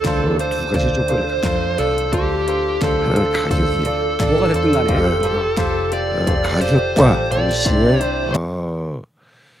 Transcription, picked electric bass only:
0.05 D2
0.74 D2
1.43 F2
1.79 C2
2.13 D2
2.82 D2
3.51 D2
4.20 A1
4.54 E2
4.89 F1
5.58 F1
6.27 F1
6.97 A1
7.32 A#1
7.66 C2

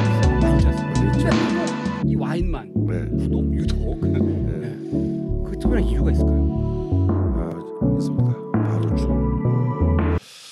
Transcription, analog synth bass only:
Already playing: A2
0.23 B1
0.95 B1
1.31 B2
2.03 D2
2.40 D1
2.76 A1
3.12 D2
3.66 D1
4.02 F#2
4.38 A1
4.92 D2
5.28 D1
5.46 A1
5.65 A1
6.01 D2
6.55 D1
6.92 F#2
7.27 A1
7.82 B1
8.18 B2
8.54 A2
8.90 B1
9.45 B2
9.81 E2

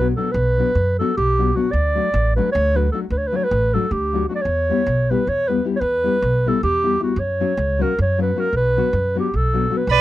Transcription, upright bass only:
Already playing: B1
0.34 B1
0.75 F#2
1.18 B1
1.73 D2
2.14 A1
2.55 D2
3.10 D2
3.51 A1
3.91 D2
4.45 E2
4.86 B1
5.27 E2
5.81 E2
6.22 B1
6.63 E2
7.16 F#2
7.57 C#2
7.99 F#2
8.53 B1
8.93 F#2
9.34 B1
9.87 B1

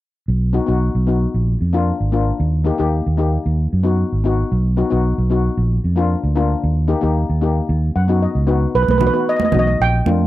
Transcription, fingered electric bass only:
0.28 B1
0.68 B1
0.95 B1
1.34 A#1
1.61 F2
2.00 G#1
2.40 D#2
2.80 D#2
3.07 D#2
3.46 D#2
3.73 F#2
4.12 G#1
4.52 B1
4.92 B1
5.18 B1
5.57 A#1
5.84 F2
6.23 D2
6.64 D#2
7.03 D#2
7.29 D#2
7.69 D#2
7.96 F#2
8.35 C#2
8.75 B1
8.88 B1
9.55 B1
9.80 A#1
10.06 F2

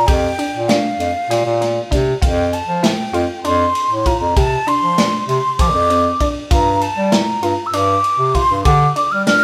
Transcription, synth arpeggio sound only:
0.08 G4
0.39 D4
0.69 D4
1.30 G4
1.61 A#3
1.91 D4
2.22 F4
2.83 E4
3.13 F4
3.45 D4
4.06 F4
4.36 G4
4.67 D4
4.98 D4
5.59 G4
5.90 C4
6.21 D4
6.51 F4
7.12 E4
7.43 F4
7.74 D4
8.35 F4
8.65 G4
8.96 D4
9.27 D4

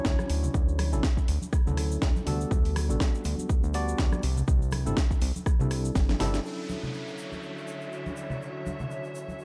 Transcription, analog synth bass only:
0.05 D2
0.30 D2
0.54 D2
0.93 A1
1.28 D2
1.67 D2
2.02 D2
2.27 D2
2.51 D2
2.90 A1
3.25 D2
3.50 D2
3.64 D2
3.99 D2
4.23 C2
4.48 C2
4.86 G1
5.22 C2
5.60 C2
5.95 G1
6.20 G1

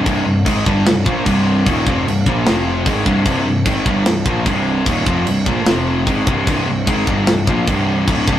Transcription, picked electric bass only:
0.07 C1
0.26 C1
0.46 G#1
0.66 G1
0.86 C1
1.06 A#1
1.26 C1
1.67 D#1
1.87 F1
2.08 C1
2.27 A#1
2.47 F1
2.86 G#1
3.06 C1
3.25 C1
3.45 C1
3.66 G#1
3.86 G1
4.07 C1
4.26 A#1
4.46 C1
4.86 D#1
5.07 F1
5.28 C1
5.47 A#1
5.68 F1
6.07 G#1
6.28 C1
6.47 C1
6.69 C1
6.87 G#1
7.07 G1
7.30 C1
7.48 A#1
7.68 C1
8.07 D1
8.28 C1

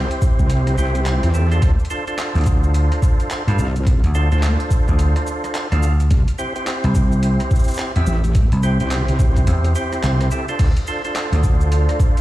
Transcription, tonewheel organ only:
Already playing: C4 E4 G4 C5
0.78 C4 E4 G4 C5
1.34 C4 E4 G4 A4
1.51 D4 F4 A4 C5
1.90 D4 F4 A4 C5
2.08 D4 F4 A4 C5
3.48 D4 F4 A4 F5
4.15 D4 F4 A4 C5
4.32 D4 F4 A4 C5
5.72 D4 F4 A4 F5
6.39 C4 E4 G4 C5
6.56 C4 E4 G4 C5
7.96 C4 E4 G4 E5
8.63 C4 E4 G4 C5
8.81 C4 E4 G4 C5
9.76 C4 E4 G4 C5
10.32 C4 E4 G4 A4
10.49 D4 F4 A4 C5
10.88 D4 F4 A4 C5
11.05 D4 F4 A4 C5

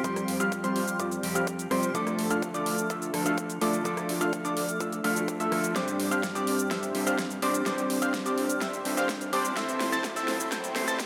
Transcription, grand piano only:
0.04 C6
0.40 F6
0.64 C6
1.00 D6
1.35 F6
1.71 C6
1.95 D6
2.30 F6
2.54 D6
2.90 E6
3.26 F6
3.62 D6
3.85 D6
4.21 F6
4.45 D6
4.81 E6
5.04 F6
5.40 E6
5.76 D6
6.11 F6
6.35 D6
6.71 E6
7.07 F6
7.42 D6
7.66 D6
8.02 F6
8.26 D6
8.62 E6
8.97 F6
9.33 D6
9.57 E6
9.93 A6
10.16 E6
10.52 G6
10.88 A6

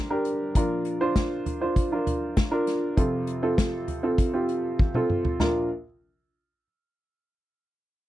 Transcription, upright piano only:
Already playing: G2 D3 D4 G4 A#4 B4 C5
0.10 D4 G4 A#4
0.56 A#2 F3 D4 F4 A#4
1.01 D4 F4 C5
1.61 D4 F4 C5
1.92 D4 F4 A#4
2.51 D4 F4 A#4
2.97 F2 C3 C4 F4 A4
3.42 C4 F4 A4
4.03 C4 F4 A4
4.33 C4 F4 G4
4.95 C4 F4 A4
5.40 A#1 D4 F4 A#4

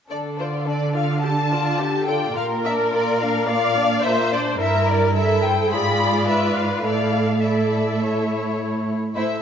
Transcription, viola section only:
1.23 G4
1.51 F4
1.79 G4
2.08 A4
2.36 A#4
3.48 D5
4.05 C5
4.61 A#4
5.17 A4
5.73 G#4
6.29 B4
6.85 A4
9.15 A4

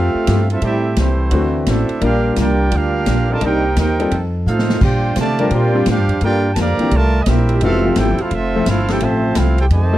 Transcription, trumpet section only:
Already playing: C4 A4 E5 F5
0.52 C4 F4 A4 E5
0.64 C4 G4 A4 E5
0.99 A3 E4 G4 C5
1.69 D4 A4 C5 E5
2.04 D4 G4 A#4 F5
2.40 F4 A#4 D5 G5
2.76 D4 G4 A#4 F5
3.32 F4 A#4 D5 A5
3.45 D#4 A#4 C5 G5
3.79 D#4 A#4 C5 G5
4.48 D#4 A4 C5 F5
4.83 F4 C5 D5 G5
5.20 G4 D5 F5 A5
5.55 F4 C5 D5 G5
5.90 D4 G4 C5 F5
6.24 F4 A#4 D5 G5
6.54 A5
6.61 G4 D5 F5 A#5
6.95 F4 A#4 D5 A5
7.22 D#5
7.27 C4 G4 A#4 E5
7.64 C4 A4 E5 F5
7.98 E4 A4 C5 G5
8.21 C4 E4 A4 F5
8.34 C4 F4 A4 E5
8.67 C4 E4 A4 F5
8.91 E4 A4 C5 G5
9.03 F4 C5 E5 A5
9.38 C4 E4 A4 F5
9.59 E4 A4 C5 G5
9.72 G4 C5 D#5 A5

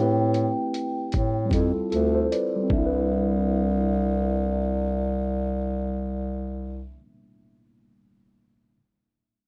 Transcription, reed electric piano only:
Already playing: A3 C4 E4
0.00 G4 B4
1.46 G3 C4
1.53 E4 F4
1.61 A4
1.92 F4 A4
2.14 A4 C5
2.32 B4 D5
2.56 G3
2.63 C4
2.71 D4
2.78 E4
2.86 B4

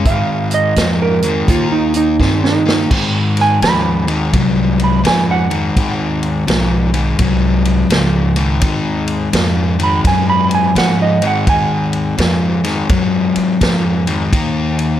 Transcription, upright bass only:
0.05 G#2
0.77 F2
1.48 D#2
2.20 G2
2.91 G#2
3.62 D#2
4.33 C2
5.05 F2
5.76 D#2
6.47 B1
7.19 C2
7.90 C#2
8.62 D#2
9.33 F2
10.04 F#2
10.75 G#2
11.47 D#2
12.18 F2
12.90 F#2
13.36 muted upright bass stroke
13.61 F2
14.33 D#2

